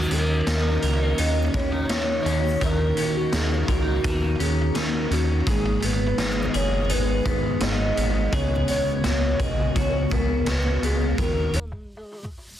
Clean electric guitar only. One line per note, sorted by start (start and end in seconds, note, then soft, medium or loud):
0.00 2.61 D#3 medium
0.00 1.82 F#3 medium
0.00 0.46 F#4 medium
0.00 0.82 A#4 medium
0.11 1.53 C#4 medium
0.47 1.18 D#4 soft
0.83 2.60 A#4 medium
1.18 1.89 D#4 medium
1.54 2.24 C#4 medium
1.90 3.32 D#4 medium
2.26 2.96 C#4 medium
2.61 6.11 D#3 medium
2.61 3.67 A#4 medium
2.97 4.38 C#4 medium
3.32 4.03 D#4 medium
3.68 5.47 A#4 medium
4.04 4.75 D#4 medium
4.40 5.10 C#4 medium
4.75 6.18 D#4 medium
5.11 5.54 C#4 medium
5.47 8.33 G#2 medium
5.47 6.54 G#4 medium
5.82 7.25 B3 medium
6.18 6.88 D#4 medium
6.54 8.32 G#4 medium
6.89 7.60 D#4 medium
7.25 7.96 B3 medium
7.61 8.40 D#4 medium
7.97 8.68 B3 soft
8.32 11.18 C#3 medium
8.32 9.38 G#4 medium
8.68 10.10 B3 medium
9.04 9.75 F#4 medium
9.39 11.18 G#4 medium
9.75 10.47 F#4 medium
10.11 10.82 B3 medium
10.47 11.60 F#4 medium
10.83 11.26 B3 medium
11.18 11.60 D#3 medium
11.18 11.60 A#4 medium
11.54 11.60 C#4 medium